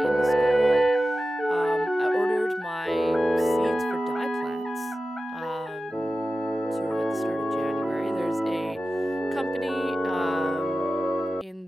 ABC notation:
X:1
M:3/4
L:1/16
Q:1/4=64
K:A
V:1 name="Flute"
f8- f2 z2 | b8- b2 z2 | a4 c'4 b4 | a4 c'8 |]
V:2 name="Oboe"
f a f a f a f a f a f a | e g b g e g b g e g b g | e4 c4 e4 | a4 f4 e4 |]
V:3 name="French horn"
B6 A2 F3 z | A4 G4 z2 B G | A3 B A F G2 F2 E2 | F2 G B A3 B c d c2 |]
V:4 name="Clarinet"
D8- D2 z2 | B,8- B,2 z2 | C4 C8 | C4 C4 E4 |]
V:5 name="Bassoon" clef=bass
D,,4 z8 | E,,4 z8 | A,,12 | F,,12 |]